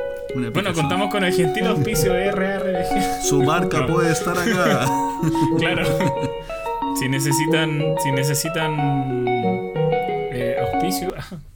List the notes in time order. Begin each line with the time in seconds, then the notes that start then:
Already playing: B4
0.30 G#4
0.79 C#4 G#5
0.95 C#4 F#5
1.28 F#4
1.44 F#5
1.60 F#3 A#4
1.93 D#3 A#4 B4
2.10 F#5
2.26 G#4
2.59 C#5
2.75 A#4 F#5
2.91 C#4 F#5
3.24 F#4
3.40 F#5
3.56 F#3 A#4
3.89 D#3 A#4 B4
4.05 F#5
4.21 G#4
4.53 C#5
4.70 A#4 F#5
4.86 C#4 A#5
5.19 E4
5.35 A#5
5.51 E3 A#4
5.84 D#3 C#5
6.00 A#5
6.17 A#4
6.50 E5
6.66 A#4 A#5
6.82 C#4 A#5
7.15 E4
7.31 A#5
7.48 E3 A#4
7.80 D#3 C#5
7.97 A#5
8.13 A#4
8.45 E5
8.62 A#4 A#5
8.78 C#4 F#5
9.10 F#4
9.27 F#5
9.43 F#3 A#4
9.76 D#3 A#4 B4
9.92 F#5
10.09 G#4
10.41 C#5
10.57 A#4 F#5
10.73 C#4 F#5
11.06 F#4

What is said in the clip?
bueno, contamos con el gentil auspicio de RRBG. Su marca No. puede estar acá. Claro. si necesitan, si necesitan eh, auspicio,